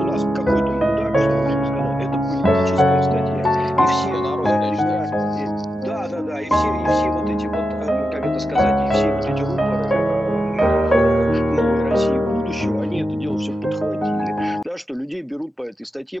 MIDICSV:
0, 0, Header, 1, 2, 480
1, 0, Start_track
1, 0, Tempo, 662983
1, 342, Time_signature, 3, 2, 24, 8
1, 3212, Tempo, 689655
1, 6572, Tempo, 668151
1, 9452, Tempo, 719424
1, 10355, End_track
2, 0, Start_track
2, 0, Title_t, "Grand piano"
2, 0, Program_c, 0, 0
2, 0, Control_c, 0, 64, 127
2, 0, Note_on_c, 0, 37, 46
2, 0, Note_on_c, 0, 44, 40
2, 0, Note_on_c, 0, 49, 43
2, 0, Note_on_c, 0, 52, 41
2, 0, Note_on_c, 0, 61, 47
2, 0, Note_on_c, 0, 64, 45
2, 0, Note_on_c, 0, 68, 60
2, 0, Note_on_c, 0, 69, 59
2, 0, Note_on_c, 0, 73, 80
2, 0, Note_on_c, 0, 75, 73
2, 95, Note_on_c, 0, 56, 46
2, 312, Note_off_c, 0, 64, 0
2, 313, Note_off_c, 0, 37, 0
2, 313, Note_off_c, 0, 49, 0
2, 314, Note_off_c, 0, 61, 0
2, 330, Note_off_c, 0, 52, 0
2, 335, Note_off_c, 0, 56, 0
2, 335, Note_on_c, 0, 37, 55
2, 337, Note_on_c, 0, 71, 68
2, 349, Note_on_c, 0, 64, 52
2, 351, Note_off_c, 0, 68, 0
2, 353, Control_c, 0, 64, 0
2, 355, Note_off_c, 0, 44, 0
2, 355, Note_off_c, 0, 73, 0
2, 356, Note_off_c, 0, 75, 0
2, 358, Note_off_c, 0, 69, 0
2, 481, Control_c, 0, 64, 127
2, 587, Note_on_c, 0, 45, 45
2, 588, Note_on_c, 0, 75, 74
2, 591, Note_off_c, 0, 71, 0
2, 821, Note_on_c, 0, 49, 47
2, 828, Note_off_c, 0, 64, 0
2, 829, Note_on_c, 0, 73, 65
2, 833, Note_off_c, 0, 75, 0
2, 835, Note_on_c, 0, 69, 45
2, 839, Note_on_c, 0, 64, 46
2, 1053, Note_on_c, 0, 61, 50
2, 1285, Note_off_c, 0, 49, 0
2, 1296, Note_on_c, 0, 49, 48
2, 1508, Note_off_c, 0, 45, 0
2, 1509, Note_off_c, 0, 73, 0
2, 1512, Note_off_c, 0, 69, 0
2, 1514, Note_off_c, 0, 64, 0
2, 1524, Note_off_c, 0, 61, 0
2, 1535, Note_on_c, 0, 61, 55
2, 1740, Note_off_c, 0, 37, 0
2, 1757, Note_off_c, 0, 49, 0
2, 1765, Note_off_c, 0, 61, 0
2, 1765, Note_on_c, 0, 42, 65
2, 1776, Note_on_c, 0, 76, 81
2, 1782, Control_c, 0, 64, 0
2, 1789, Note_on_c, 0, 73, 56
2, 1790, Note_on_c, 0, 69, 57
2, 1888, Control_c, 0, 64, 127
2, 2011, Note_on_c, 0, 49, 49
2, 2012, Note_off_c, 0, 69, 0
2, 2013, Note_off_c, 0, 73, 0
2, 2013, Note_on_c, 0, 78, 80
2, 2019, Note_off_c, 0, 76, 0
2, 2023, Note_on_c, 0, 69, 55
2, 2024, Note_on_c, 0, 73, 56
2, 2247, Note_on_c, 0, 57, 49
2, 2493, Note_on_c, 0, 66, 50
2, 2499, Note_on_c, 0, 81, 74
2, 2506, Note_off_c, 0, 78, 0
2, 2706, Note_off_c, 0, 69, 0
2, 2707, Note_off_c, 0, 73, 0
2, 2724, Note_on_c, 0, 61, 46
2, 2728, Note_off_c, 0, 81, 0
2, 2738, Note_on_c, 0, 81, 53
2, 2738, Note_on_c, 0, 84, 82
2, 2739, Note_on_c, 0, 78, 57
2, 2940, Note_off_c, 0, 49, 0
2, 2963, Note_off_c, 0, 66, 0
2, 2974, Note_on_c, 0, 66, 49
2, 3180, Note_off_c, 0, 42, 0
2, 3183, Note_off_c, 0, 57, 0
2, 3189, Note_off_c, 0, 78, 0
2, 3189, Note_off_c, 0, 81, 0
2, 3196, Note_off_c, 0, 61, 0
2, 3208, Note_off_c, 0, 66, 0
2, 3213, Note_on_c, 0, 44, 54
2, 3222, Control_c, 0, 64, 0
2, 3225, Note_on_c, 0, 80, 75
2, 3229, Note_on_c, 0, 72, 53
2, 3229, Note_on_c, 0, 75, 54
2, 3231, Note_off_c, 0, 84, 0
2, 3349, Control_c, 0, 64, 127
2, 3452, Note_on_c, 0, 51, 41
2, 3455, Note_on_c, 0, 78, 63
2, 3463, Note_off_c, 0, 80, 0
2, 3682, Note_off_c, 0, 72, 0
2, 3684, Note_off_c, 0, 75, 0
2, 3688, Note_on_c, 0, 56, 43
2, 3690, Note_on_c, 0, 80, 56
2, 3693, Note_on_c, 0, 72, 43
2, 3694, Note_on_c, 0, 75, 41
2, 3697, Note_off_c, 0, 78, 0
2, 3930, Note_on_c, 0, 63, 42
2, 4174, Note_on_c, 0, 60, 36
2, 4390, Note_off_c, 0, 80, 0
2, 4391, Note_off_c, 0, 51, 0
2, 4392, Note_off_c, 0, 72, 0
2, 4393, Note_off_c, 0, 75, 0
2, 4401, Note_off_c, 0, 63, 0
2, 4412, Note_on_c, 0, 63, 40
2, 4632, Note_off_c, 0, 44, 0
2, 4633, Note_off_c, 0, 56, 0
2, 4654, Note_on_c, 0, 39, 50
2, 4655, Note_on_c, 0, 84, 74
2, 4665, Note_on_c, 0, 75, 55
2, 4665, Note_on_c, 0, 80, 55
2, 4883, Note_off_c, 0, 80, 0
2, 4893, Note_on_c, 0, 80, 73
2, 4899, Note_off_c, 0, 75, 0
2, 4902, Note_on_c, 0, 51, 44
2, 4907, Note_off_c, 0, 84, 0
2, 4909, Note_on_c, 0, 72, 51
2, 4910, Note_on_c, 0, 75, 55
2, 5119, Note_off_c, 0, 60, 0
2, 5144, Note_on_c, 0, 56, 42
2, 5357, Note_off_c, 0, 63, 0
2, 5368, Note_on_c, 0, 76, 64
2, 5398, Note_off_c, 0, 80, 0
2, 5598, Note_off_c, 0, 75, 0
2, 5601, Note_off_c, 0, 72, 0
2, 5608, Note_on_c, 0, 75, 64
2, 5619, Note_on_c, 0, 60, 42
2, 5623, Note_off_c, 0, 76, 0
2, 5833, Note_off_c, 0, 51, 0
2, 5851, Note_on_c, 0, 76, 65
2, 5854, Note_on_c, 0, 51, 45
2, 5860, Note_off_c, 0, 75, 0
2, 6067, Note_off_c, 0, 39, 0
2, 6069, Note_off_c, 0, 56, 0
2, 6078, Note_on_c, 0, 78, 77
2, 6080, Note_off_c, 0, 60, 0
2, 6087, Note_off_c, 0, 51, 0
2, 6092, Note_on_c, 0, 37, 55
2, 6100, Note_off_c, 0, 76, 0
2, 6104, Note_on_c, 0, 73, 53
2, 6108, Control_c, 0, 64, 0
2, 6212, Control_c, 0, 64, 127
2, 6308, Note_off_c, 0, 78, 0
2, 6322, Note_on_c, 0, 76, 80
2, 6333, Note_on_c, 0, 44, 44
2, 6337, Note_off_c, 0, 73, 0
2, 6346, Note_on_c, 0, 68, 51
2, 6348, Note_on_c, 0, 73, 56
2, 6573, Note_on_c, 0, 49, 45
2, 6801, Note_on_c, 0, 75, 73
2, 6822, Note_on_c, 0, 56, 47
2, 6826, Note_off_c, 0, 76, 0
2, 7023, Note_off_c, 0, 73, 0
2, 7034, Note_on_c, 0, 73, 72
2, 7036, Note_off_c, 0, 68, 0
2, 7058, Note_off_c, 0, 75, 0
2, 7058, Note_on_c, 0, 52, 45
2, 7064, Note_on_c, 0, 64, 49
2, 7065, Note_on_c, 0, 68, 50
2, 7268, Note_off_c, 0, 44, 0
2, 7290, Note_off_c, 0, 56, 0
2, 7301, Note_on_c, 0, 56, 52
2, 7497, Note_off_c, 0, 73, 0
2, 7506, Note_off_c, 0, 37, 0
2, 7509, Note_off_c, 0, 49, 0
2, 7512, Note_off_c, 0, 64, 0
2, 7512, Note_off_c, 0, 68, 0
2, 7521, Note_on_c, 0, 75, 81
2, 7523, Note_off_c, 0, 52, 0
2, 7532, Note_off_c, 0, 56, 0
2, 7541, Note_on_c, 0, 39, 57
2, 7547, Control_c, 0, 64, 0
2, 7547, Note_on_c, 0, 67, 59
2, 7553, Note_on_c, 0, 70, 55
2, 7689, Control_c, 0, 64, 127
2, 7757, Note_on_c, 0, 73, 79
2, 7769, Note_off_c, 0, 67, 0
2, 7771, Note_off_c, 0, 70, 0
2, 7774, Note_on_c, 0, 46, 49
2, 7776, Note_off_c, 0, 75, 0
2, 7780, Note_on_c, 0, 67, 52
2, 7781, Note_on_c, 0, 70, 51
2, 8018, Note_on_c, 0, 51, 50
2, 8223, Note_off_c, 0, 70, 0
2, 8234, Note_on_c, 0, 70, 64
2, 8254, Note_off_c, 0, 73, 0
2, 8254, Note_on_c, 0, 58, 52
2, 8462, Note_off_c, 0, 67, 0
2, 8464, Note_off_c, 0, 70, 0
2, 8472, Note_on_c, 0, 75, 62
2, 8491, Note_on_c, 0, 55, 49
2, 8494, Note_on_c, 0, 67, 47
2, 8497, Note_on_c, 0, 70, 47
2, 8698, Note_off_c, 0, 46, 0
2, 8714, Note_off_c, 0, 58, 0
2, 8725, Note_on_c, 0, 58, 51
2, 8939, Note_off_c, 0, 39, 0
2, 8940, Note_off_c, 0, 51, 0
2, 8953, Note_off_c, 0, 55, 0
2, 8957, Note_off_c, 0, 58, 0
2, 8968, Note_on_c, 0, 44, 58
2, 8976, Control_c, 0, 64, 0
2, 9096, Control_c, 0, 64, 127
2, 9212, Note_on_c, 0, 51, 44
2, 9442, Note_off_c, 0, 44, 0
2, 9451, Note_off_c, 0, 51, 0
2, 9462, Note_on_c, 0, 44, 52
2, 9463, Control_c, 0, 64, 0
2, 9580, Control_c, 0, 64, 127
2, 9695, Note_on_c, 0, 51, 43
2, 9697, Note_on_c, 0, 72, 51
2, 9803, Note_off_c, 0, 75, 0
2, 9807, Note_off_c, 0, 72, 0
2, 9813, Note_on_c, 0, 75, 48
2, 9911, Note_off_c, 0, 67, 0
2, 9913, Note_off_c, 0, 70, 0
2, 9927, Note_off_c, 0, 75, 0
2, 9946, Note_on_c, 0, 56, 37
2, 9946, Note_on_c, 0, 78, 48
2, 10054, Note_off_c, 0, 78, 0
2, 10068, Note_on_c, 0, 80, 51
2, 10175, Note_off_c, 0, 80, 0
2, 10188, Note_on_c, 0, 80, 51
2, 10190, Note_on_c, 0, 63, 43
2, 10355, Note_off_c, 0, 44, 0
2, 10355, Note_off_c, 0, 51, 0
2, 10355, Note_off_c, 0, 56, 0
2, 10355, Note_off_c, 0, 63, 0
2, 10355, Note_off_c, 0, 80, 0
2, 10355, End_track
0, 0, End_of_file